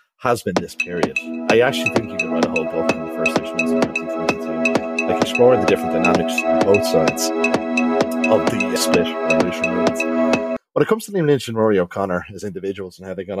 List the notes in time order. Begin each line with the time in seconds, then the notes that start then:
0.56 B3 E4 E5, kick
0.80 claves
0.90 E5
1.01 G#4, kick
1.16 claves
1.50 C#5, kick, claves
1.86 claves
1.96 kick
2.19 claves
2.43 kick
2.56 claves
2.89 kick, claves
3.26 claves
3.36 kick
3.59 claves
3.82 kick
3.95 claves
4.29 F#5, kick, claves
4.65 claves
4.75 kick
4.99 claves
5.22 kick
5.35 claves
5.68 kick, claves
6.05 claves
6.15 kick
6.38 claves
6.61 kick
6.74 claves
7.08 kick, claves
7.44 claves
7.54 kick
7.77 claves
8.01 E5, kick
8.24 claves
8.47 kick
8.60 claves
8.94 kick, claves
9.30 claves
9.40 kick
9.64 claves
9.87 kick
10.00 claves
10.33 kick, claves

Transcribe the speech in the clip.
has been this period. I actually think you could write a whole book on the first six months of 1922, like exploring the different dynamics on both sides of the split revolutionary movements. When it comes to Liam Lynch and Rory O'Connor as individuals and how they got